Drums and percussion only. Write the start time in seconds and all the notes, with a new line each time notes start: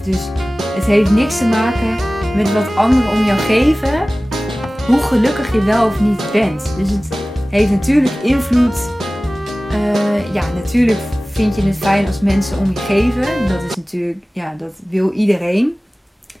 0.12 kick, closed hi-hat, tambourine
0.36 kick, snare, closed hi-hat
0.59 snare, closed hi-hat, tambourine
0.83 kick, closed hi-hat
1.06 kick, closed hi-hat, tambourine
1.18 closed hi-hat
1.29 closed hi-hat
1.53 snare, closed hi-hat, tambourine
1.75 kick, closed hi-hat
1.98 kick, closed hi-hat, tambourine
2.22 kick, closed hi-hat
2.45 snare, closed hi-hat, tambourine
2.57 snare
2.69 open hi-hat
2.92 kick, closed hi-hat, tambourine
3.16 closed hi-hat
3.27 closed hi-hat
3.39 snare, closed hi-hat, tambourine
3.62 kick, closed hi-hat
3.85 kick, closed hi-hat, tambourine
4.08 kick, snare, closed hi-hat
4.32 snare, tambourine
4.48 snare
4.64 floor tom
4.79 kick, crash, tambourine
5.02 kick, closed hi-hat
5.14 closed hi-hat
5.25 snare, closed hi-hat, tambourine
5.49 kick, closed hi-hat
5.61 closed hi-hat
5.72 closed hi-hat, tambourine
5.95 kick, closed hi-hat
6.19 snare, closed hi-hat, tambourine
6.30 snare
6.42 closed hi-hat
6.65 kick, closed hi-hat, tambourine
6.89 kick, closed hi-hat
7.12 snare, closed hi-hat, tambourine
7.36 kick, closed hi-hat
7.58 kick, closed hi-hat, tambourine
7.82 kick, closed hi-hat
8.05 snare, closed hi-hat, tambourine
8.30 kick, closed hi-hat
8.52 kick, closed hi-hat, tambourine
8.77 kick, closed hi-hat
8.88 closed hi-hat
9.00 snare, closed hi-hat, tambourine
9.24 kick, closed hi-hat
9.35 closed hi-hat
9.46 closed hi-hat, tambourine
9.70 kick, snare, closed hi-hat
9.94 snare, closed hi-hat, tambourine
10.18 open hi-hat
10.41 kick, closed hi-hat, tambourine
10.65 kick, closed hi-hat
10.77 closed hi-hat
10.89 snare, closed hi-hat, tambourine
11.12 kick, closed hi-hat
11.35 kick, closed hi-hat, tambourine
11.59 kick, snare, closed hi-hat
11.82 snare, closed hi-hat, tambourine
11.95 snare
12.07 kick, closed hi-hat
12.30 kick, closed hi-hat, tambourine
12.53 kick, closed hi-hat
12.65 closed hi-hat
12.76 snare, closed hi-hat, tambourine
13.00 kick, closed hi-hat
13.11 closed hi-hat
13.23 closed hi-hat, tambourine
13.47 kick, snare, closed hi-hat
13.71 snare, closed hi-hat, tambourine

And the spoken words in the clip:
Dus het heeft niks te maken met wat anderen om jou geven, hoe gelukkig je wel of niet bent. Dus het heeft natuurlijk invloed. eh, ja, natuurlijk vind je het fijn als mensen om je geven. Dat is natuurlijk, ja, dat wil iedereen.